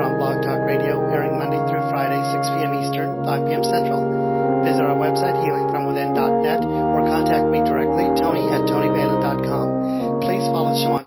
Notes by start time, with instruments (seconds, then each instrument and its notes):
Already playing: tuba C2, euphonium D#3, french horn G#4, flugelhorn D#5, trumpet G#5
0.52 euphonium D#3, french horn G#4, flugelhorn D#5, trumpet G#5
0.97 trumpet G5
1.39 tuba C#2, french horn G#4, flugelhorn C#5, trumpet F5
3.13 tuba C#2, euphonium A#3, french horn F4, flugelhorn A#4, trumpet F5
3.57 french horn G4
4.44 euphonium C4
4.86 euphonium C#4
5.71 french horn F4, flugelhorn G#4, trumpet F5
6.15 euphonium A#3, french horn G#4
6.57 tuba D#2, euphonium A#3, french horn G4, flugelhorn G4
7.00 french horn F4
7.43 french horn G4, flugelhorn A#4
7.86 euphonium C#4, french horn G4
8.28 tuba C2, euphonium D#4, french horn G#4, flugelhorn C5, trumpet D#5
9.14 french horn G4, flugelhorn C5
9.57 euphonium C4, flugelhorn D#5
10.00 tuba C#2, euphonium A#3, french horn F4, flugelhorn C#5, trumpet F5
10.88 french horn F4, flugelhorn C#5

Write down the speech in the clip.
on Blog Talk Radio, airing Monday through Friday, 6 p.m. Eastern, 5 p.m. Central. Visit our website, healingfromwithin.net, or contact me directly, tony at tonyvalen.com. Please follow the show on